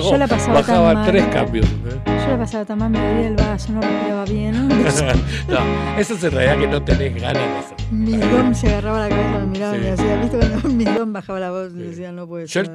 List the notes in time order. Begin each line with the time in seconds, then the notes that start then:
Already playing: C#2
0.15 closed hi-hat
0.30 F#1 G#3 C#4 F4 G#4, closed hi-hat, cowbell
0.75 G#1, closed hi-hat
1.03 closed hi-hat
1.18 G#3 B3 D#4 G#4, closed hi-hat, cowbell
1.47 A#1, closed hi-hat
1.62 G#1, kick, snare, closed hi-hat
1.90 closed hi-hat
2.06 A#1 G#3 B3 D#4 G#4, closed hi-hat
2.35 D#4 G#4
2.51 closed hi-hat
2.79 B1, closed hi-hat
2.94 G#1 G#3 B3 D#4 G#4, closed hi-hat
3.23 closed hi-hat
3.38 B1, kick, snare, closed hi-hat, cowbell
3.67 closed hi-hat
3.82 G#3 B3 D#4 G#4, open hi-hat, cowbell
4.09 muted clean electric guitar stroke
4.26 C#2, closed hi-hat
4.54 closed hi-hat
4.69 G#3 C#4 F4 G#4, snare, closed hi-hat, cowbell
4.98 D#2, closed hi-hat
5.13 C#2, kick, snare, closed hi-hat
5.41 closed hi-hat
5.58 D#2 G#3 C#4 F4 G#4, open hi-hat
5.86 G#3 C#4 F4 G#4
6.03 closed hi-hat
6.30 F2, closed hi-hat
6.46 C#2 G#3 C#4 F4 G#4, closed hi-hat
6.74 F4 G#4, closed hi-hat
6.90 F2, kick, snare, closed hi-hat, cowbell
7.19 closed hi-hat
7.34 G#3 C#4 F4 G#4, open hi-hat, cowbell
7.62 closed hi-hat
7.78 G#1, closed hi-hat
8.06 closed hi-hat
8.22 G#3 B3 D#4 G#4, closed hi-hat, cowbell
8.50 A#1
8.66 G#1, kick, snare, closed hi-hat
8.94 closed hi-hat
9.10 A#1 G#3 B3 D#4 G#4, closed hi-hat
9.38 D#4 G#4
9.55 closed hi-hat
9.82 B1, closed hi-hat
9.98 G#1 G#3 B3 D#4 G#4, closed hi-hat
10.26 D#4 G#4, closed hi-hat
10.41 B1, kick, snare, closed hi-hat, cowbell
10.70 closed hi-hat
10.86 G#3 B3 D#4 G#4, open hi-hat, cowbell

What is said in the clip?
Yo la pasaba tan Bajaba mal. tres cambios, ¿entendés? Yo la pasaba tan mal, me dolía el vaso, no respiraba bien. No, eso es en realidad que no tenés ganas de hacer. mi viene. se agarraba la cabeza, me miraba y Sí. me decía, ¿viste cuando mi don bajaba la voz y decía, no puede Yo ser?